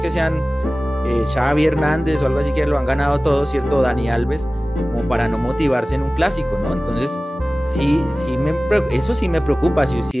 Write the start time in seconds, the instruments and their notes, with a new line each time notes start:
Already playing: detuned saw bass C2, felt piano G3 C4 E4 A4, muted trumpet A4
0.27 muted trumpet C5
0.63 felt piano G3 C4 E4 A4, muted trumpet D5
1.39 muted trumpet C5
1.75 felt piano G3 C4 E4 G4, muted trumpet A#4
2.15 muted trumpet C5
2.88 detuned saw bass C2, muted trumpet A4
3.27 muted trumpet G4
3.63 felt piano G3 C4 E4 A4
4.38 detuned saw bass A1
4.75 felt piano F3 C4 D4 A4
5.15 muted trumpet A4
5.88 detuned saw bass C2
6.26 detuned saw bass E1, muted trumpet C5
6.63 felt piano F3 C4 D4 A4, muted trumpet D5
7.38 detuned saw bass C2, muted trumpet C5
7.75 felt piano F3 C4 D4 C5, muted trumpet A#4
8.16 muted trumpet C5
8.89 detuned saw bass C2, muted trumpet A4
9.28 muted trumpet G4
9.63 felt piano F3 C4 D4 A4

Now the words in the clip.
que sean eh, Xavi Hernández o algo así que lo han ganado todo, ¿cierto? Dani Alves, como para no motivarse en un clásico, ¿no? Entonces, sí, sí me, eso sí me preocupa, si, si